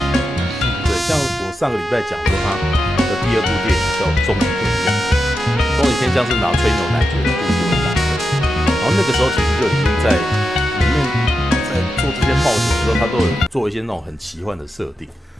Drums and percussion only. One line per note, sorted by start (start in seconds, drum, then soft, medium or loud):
0.14 snare loud
0.14 ride medium
0.38 ride medium
0.61 ride medium
0.85 kick loud
0.85 crash loud
2.27 kick loud
2.27 crash loud
2.51 ride medium
2.75 kick medium
2.75 ride medium
2.98 snare loud
2.98 ride medium
3.23 ride medium
3.46 ride medium
3.69 kick loud
3.69 ride loud
3.94 ride medium
4.17 kick medium
4.17 ride medium
4.41 snare loud
4.41 ride loud
4.65 ride medium
4.89 ride medium
5.12 kick loud
5.12 ride loud
5.36 ride medium
5.60 kick medium
5.60 ride medium
5.83 snare loud
5.83 ride medium
6.07 ride medium
6.31 ride medium
6.54 kick loud
6.54 ride loud
6.78 ride medium
7.02 kick medium
7.02 ride medium
7.26 snare medium
7.49 high tom medium
7.61 mid tom medium
7.72 mid tom loud
7.85 floor tom medium
7.96 kick loud
7.96 crash loud
8.20 ride medium
8.44 kick medium
8.44 ride medium
8.67 snare loud
8.67 ride loud
8.91 ride medium
9.14 ride medium
9.38 kick loud
9.38 ride loud
9.62 ride medium
9.85 kick medium
9.85 ride medium
10.10 snare loud
10.10 ride loud
10.34 ride medium
10.58 ride medium
10.81 kick loud
10.81 ride loud
11.04 ride medium
11.28 kick medium
11.28 ride medium
11.51 snare loud
11.51 ride loud
11.75 ride medium
11.99 ride medium
12.22 kick loud
12.22 ride loud
12.47 ride medium
12.71 kick medium
12.71 ride medium
12.95 high tom medium
13.19 snare medium
13.31 mid tom medium
13.42 kick loud